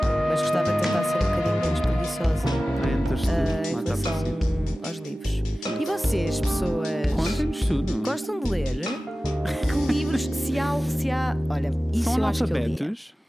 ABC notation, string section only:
X:1
M:4/4
L:1/8
Q:"Swing 16ths" 1/4=75
K:Fdor
V:1 name="String section"
[F,A,_CF]6 [=C,_D,B,=E]2 | z8 | z8 | z8 |]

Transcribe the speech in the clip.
Mas gostava de tentar ser um bocadinho menos understood. ah, em relação aos livros. Yes. E vocês, pessoas, Contem-nos tudo. gostam de ler? Que livros, se há, se há. Olha, isso São eu acho que eu lia.